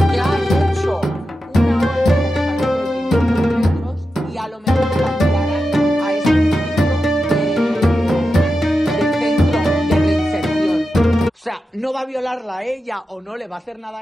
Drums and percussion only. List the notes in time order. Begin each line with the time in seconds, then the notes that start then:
0.24 riq, darbuka tek, frame drum
0.50 riq, darbuka dum, frame drum
0.76 riq, darbuka ka
1.03 riq, darbuka tek, frame drum
1.15 darbuka ka
1.29 darbuka tek
1.42 darbuka ka
1.55 riq, darbuka dum, frame drum
1.80 riq, darbuka tek, frame drum
2.06 riq, frame drum, darbuka dum
2.58 riq, darbuka tek, frame drum
2.85 riq, darbuka ka
3.11 riq, frame drum, darbuka dum
3.37 riq, darbuka tek, frame drum
3.63 riq, darbuka dum, frame drum
4.16 riq, darbuka tek, frame drum
4.41 riq, darbuka ka
4.67 riq, darbuka dum, frame drum
4.93 riq, darbuka tek, frame drum
5.20 riq, frame drum, darbuka dum
5.73 riq, darbuka tek, frame drum
5.99 riq, darbuka ka
6.25 riq, frame drum, darbuka dum
6.51 riq, darbuka tek, frame drum
6.77 riq, frame drum, darbuka dum
7.03 riq, darbuka ka
7.29 riq, darbuka tek, frame drum
7.44 darbuka ka
7.56 riq, darbuka tek
7.71 darbuka ka
7.82 riq, frame drum, darbuka dum
8.08 riq, darbuka tek, frame drum
8.34 riq, frame drum, darbuka dum
8.86 riq, darbuka tek, frame drum
9.12 riq, darbuka ka
9.38 riq, frame drum, darbuka dum
9.64 riq, darbuka tek, frame drum
9.91 riq, darbuka dum, frame drum
10.43 riq, darbuka tek, frame drum
10.68 riq, darbuka ka
10.95 riq, darbuka dum, frame drum
11.21 riq, darbuka tek, frame drum